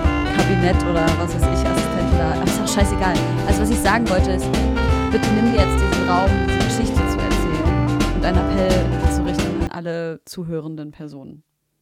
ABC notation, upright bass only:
X:1
M:4/4
L:1/8
Q:"Swing" 1/4=173
K:Gmix
V:1 name="Upright bass" clef=bass
G,,,2 B,,,2 D,, D,, F,, B,,, | C,, C,, C,, C,, E,,2 A,,,2 | G,,,2 B,,,2 D,, D,, F,, E,, | C,, C,, C,, C,, E,,2 _B,,,2 |
C,,2 E,,2 G,, G,, _B,, A,, | G,,, G,,, G,,, G,,, B,,,2 F,,,2 | G,,,2 B,,,2 D,, D,, F,, E,, |]